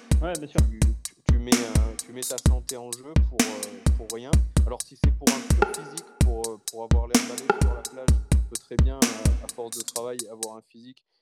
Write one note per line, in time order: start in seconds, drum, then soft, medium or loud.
0.11 kick medium
0.11 closed hi-hat medium
0.35 closed hi-hat medium
0.58 kick loud
0.58 closed hi-hat medium
0.82 kick medium
0.82 closed hi-hat medium
1.05 closed hi-hat medium
1.29 kick medium
1.52 snare loud
1.52 closed hi-hat medium
1.75 kick medium
1.75 closed hi-hat medium
1.99 closed hi-hat medium
2.22 closed hi-hat soft
2.22 open hi-hat medium
2.30 closed hi-hat medium
2.38 closed hi-hat medium
2.46 kick loud
2.46 closed hi-hat medium
2.69 closed hi-hat medium
2.93 closed hi-hat medium
3.16 kick medium
3.40 snare loud
3.40 closed hi-hat medium
3.63 closed hi-hat medium
3.86 kick medium
3.86 closed hi-hat medium
4.10 closed hi-hat medium
4.33 kick loud
4.33 closed hi-hat medium
4.57 kick loud
4.57 closed hi-hat medium
4.80 closed hi-hat medium
5.04 kick medium
5.27 snare loud
5.27 closed hi-hat medium
5.50 kick medium
5.50 closed hi-hat medium
5.62 cross-stick medium
5.74 closed hi-hat medium
5.98 closed hi-hat medium
6.21 kick loud
6.21 closed hi-hat medium
6.44 closed hi-hat medium
6.68 closed hi-hat medium
6.91 kick medium
7.14 snare loud
7.14 closed hi-hat medium
7.38 closed hi-hat medium
7.50 cross-stick medium
7.62 kick medium
7.62 closed hi-hat medium
7.85 closed hi-hat medium
8.08 kick loud
8.08 closed hi-hat medium
8.32 kick medium
8.32 closed hi-hat medium
8.55 closed hi-hat medium
8.79 kick medium
9.02 snare loud
9.02 closed hi-hat medium
9.25 kick medium
9.25 closed hi-hat medium
9.49 closed hi-hat medium
9.72 closed hi-hat soft
9.72 open hi-hat medium
9.80 closed hi-hat medium
9.88 closed hi-hat medium
9.96 closed hi-hat medium
10.19 closed hi-hat medium
10.43 closed hi-hat medium